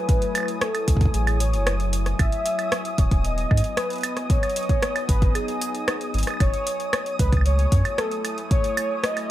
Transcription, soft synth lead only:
Already playing: B4
0.61 A4
1.14 G#4
1.40 C#5
2.19 E5
2.98 C#5
3.25 D#5
3.77 B4
4.30 C#5
5.09 B4
5.35 G#4
6.40 C#5
7.19 B4
7.46 C#5
7.98 A4
8.51 C#5
9.04 D#5

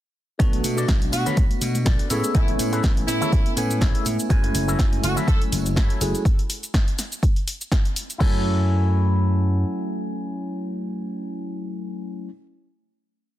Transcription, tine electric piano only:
0.39 A3 B3 D4 F#4
2.10 A3 B3 C#4 E4 G#4
2.34 A3 B3 C#4 E4 G#5
3.56 A3 B3 C#4 E4 G#5
4.30 F#3 A3 C#4 E4 G#5
6.01 F#3 A3 C#4 E4 G#4
8.20 F#3 A3 C#4 E4 G#5

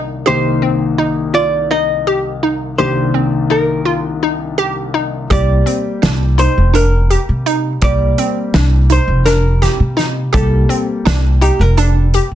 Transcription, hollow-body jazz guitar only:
0.27 C5
1.35 D5
1.71 D#5
2.78 C5
3.51 A#4
4.42 A4
5.32 D5
6.39 C5
6.75 A#4
7.84 D5
8.92 C5
9.26 A#4
10.34 A4
11.42 G4
11.61 A#4
11.77 A4

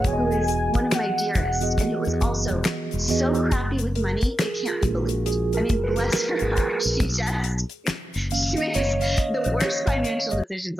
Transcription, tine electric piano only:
0.04 E3 B3 F#4 G#4 C#5
0.13 D#5
1.60 E3 B3 F#4 G#4 D#5
3.08 E3 B3 F#4 G#4 D#5
3.96 A#4
4.39 G#4
4.67 F4
4.83 F3 G#3 A#3
4.97 F#4
5.26 G#4
5.55 A#4
5.84 B4
6.13 A#4
6.43 G#4
8.31 D#3 A#3 C#4 F5
8.58 D#5
8.75 C#5
9.02 F5
9.18 D#5
9.62 C#5
9.88 F5
10.32 D#5

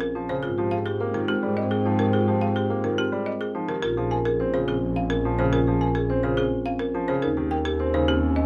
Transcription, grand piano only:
0.15 F3
0.30 C#3
0.58 F3
1.01 A#3
1.14 D#3
1.43 G3
1.86 F3
2.00 D#3
2.28 F3
2.70 A#3
2.84 D#3
3.12 G3
3.55 F3
3.68 D#3
3.97 F3
4.40 C4
4.54 C#3
5.25 F3
5.39 C#3
5.68 F3
6.10 C4
6.24 C#3
6.95 F3
7.09 C#3
7.37 D#3
7.80 C4
7.94 C#3

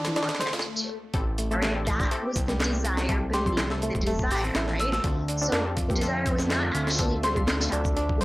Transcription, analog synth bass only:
1.14 A1
2.36 C2
3.95 E1
4.31 A1
4.55 A1
5.04 D2
5.53 F2
6.75 D2
7.72 D2

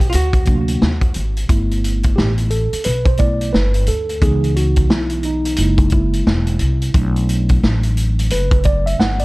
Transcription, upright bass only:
0.14 D2
0.82 D#2
1.16 G#1
1.50 G1
2.18 A1
2.73 muted upright bass stroke
2.86 B1
3.54 G1
3.88 D2
4.22 C#2
4.90 B1
5.58 F#1
6.27 E1
6.61 C2
6.94 B1
7.63 A1
8.32 F#1
8.99 G1

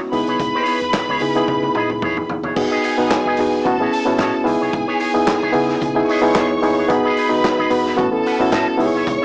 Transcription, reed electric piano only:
Already playing: B3 C#4 E4 F#4
0.12 B3 D#4 E4 G#4
1.20 B3 D#4 E4 G#4
1.35 B3 D#4 E4 G#4
2.56 B3 D#4 F#4 G#4
2.98 B3 D#4 F#4 B4
3.39 B3 D#4 F#4 G#4
3.65 B3 C#4 E4 F#4
3.79 B3 C#4 E4 G#4
4.05 B3 C#4 E4 F#4
4.44 B3 D#4 E4 G#4
5.14 B3 D#4 E4 G#4
5.52 B3 D#4 E4 G#4
5.95 B3 D#4 E4 G#4
6.22 B3 D#4 E4 G#4
6.62 B3 D#4 E4 G#4
6.89 B3 D#4 F#4 G#4
7.29 B3 D#4 F#4 B4
7.70 B3 D#4 F#4 B4
7.97 B3 C#4 E4 F#4
8.12 B3 C#4 E4 A4
8.40 B3 C#4 E4 F#4
8.78 B3 D#4 E4 G4
8.86 G#4

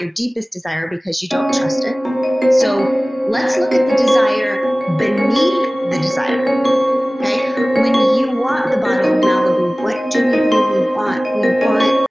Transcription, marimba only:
1.31 D#5
1.49 C#5
2.05 A#5
2.23 D#5
2.42 C5
2.60 D#5
2.79 C#5
3.35 A#5
3.54 D#5
3.71 C5
3.89 C#5
4.08 C5
4.63 G#5
4.81 C#5
4.99 A#4
5.18 C#5
5.36 C5
5.92 G#5
6.11 C#5
6.28 A#4
6.47 C#5
6.65 C5
7.20 G#5
7.39 C#5
7.57 A#4
7.76 C#5
7.94 C5
8.49 G#5
8.67 C#5
8.85 A#4
9.04 D#5
9.22 C5
9.78 G#5
9.96 D#5
10.14 A#4
10.33 D#5
10.52 C5
11.06 G#5
11.25 D#5
11.43 A#4
11.61 D#5
11.80 C#5

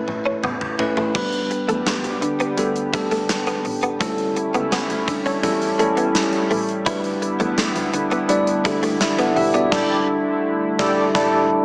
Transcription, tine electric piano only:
Already playing: A3 C#4 E4 B4
0.79 A3 C#4 E4 B4
1.15 G3 B3 D4 B4
2.57 G3 B3 D4 A4
2.93 G3 B3 D4 A4
4.00 G3 C#4 E4 A4
5.43 G3 C#4 E4 A4
5.79 G3 C#4 E4 A4
6.86 G3 D4 E4 B4
8.29 G3 D4 E4 D5
8.64 G3 D4 E4 A4
9.01 G4 E5
9.19 A4 F#5
9.36 G4 E5
9.54 F#4 D5
9.72 G3 D4 E4 A4
10.79 G3 D4 E4 A4
11.15 G3 D4 E4 A4

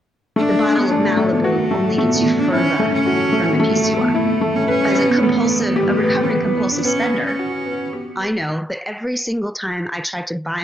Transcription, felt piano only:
0.36 A3
0.90 D4
1.17 A3
1.44 F#4
1.71 A3
1.98 A3
2.52 E4
2.80 A3
3.06 F#4
3.33 A3
3.60 A3
4.14 E4
4.41 A3
4.68 B4
4.95 B3
5.23 B3
5.76 G4
6.03 B3
6.30 B4
6.57 B3
6.85 B3
7.39 F#4
7.66 B3
7.93 G4
8.21 B4
8.47 F#4
8.74 F#4

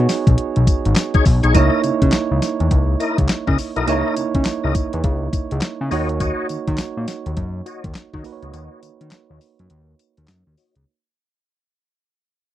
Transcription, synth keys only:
Already playing: B3 D#4 F#4 G#4 C#5
1.54 A#3 D#4 E4 C#5
3.87 A#3 D#4 E4 C#5
5.91 A#3 D#4 F#4 C#5
8.24 A#3 D#4 F#4 B4
8.32 C#5

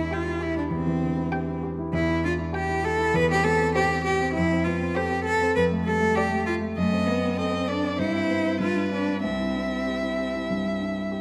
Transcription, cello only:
Already playing: E4
0.14 F4
0.43 E4
0.58 D4
0.72 C4
1.94 E4
2.25 F4
2.56 G4
2.85 A4
3.15 B4
3.31 G4
3.44 A4
3.75 G4
4.04 G4
4.34 E4
4.64 F4
4.95 G4
5.25 A4
5.56 B4
5.85 A4
6.16 G4
6.46 F4
6.77 A3
7.07 B3
7.37 C4
7.69 D4
7.99 E4
8.61 F4
8.92 D4
9.24 C4

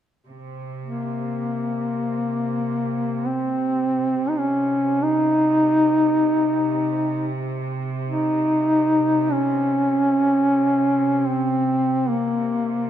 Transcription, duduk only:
0.83 A#3
3.27 C4
4.29 D#4
4.38 C#4
5.03 D#4
8.07 D#4
9.32 C#4
11.28 C4
12.09 A#3

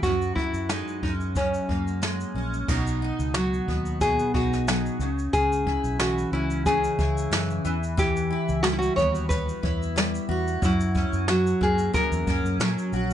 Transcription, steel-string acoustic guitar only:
Already playing: E3 G3 B3 E4
0.04 F#2 F#4
0.70 G#3
1.03 C#4
1.36 F#2
1.69 A#3
2.02 G#3
2.35 C#4
2.68 B2
3.02 D#4
3.35 F#3
3.68 B3
4.01 B2
4.35 D#4
4.68 F#3
5.01 C#3
5.33 C#3
5.67 E4
6.00 E3
6.33 C#4
6.67 C#3
6.99 E4
7.31 E3
7.65 E3
7.97 E3
8.30 E4
8.64 G3
8.97 B3
9.63 E4
9.96 G3
10.29 F#4
10.62 F#2
10.95 C#4
11.28 F#3
11.61 A#3
11.93 F#2
12.27 C#4
12.60 F#3
12.93 F#4

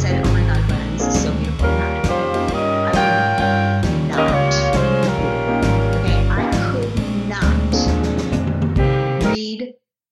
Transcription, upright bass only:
Already playing: F1
0.24 G#1
0.69 A#1
1.14 D2
1.59 D#2
2.03 F2
2.48 G2
2.93 G#2
3.38 G2
3.83 D#2
4.28 C#2
4.73 C2
5.18 A#1
5.62 G#1
6.07 G1
6.38 muted upright bass stroke
6.52 G#1
6.97 A#1
7.42 D2
7.86 D#2
8.31 F2
8.76 C3
9.21 G#2

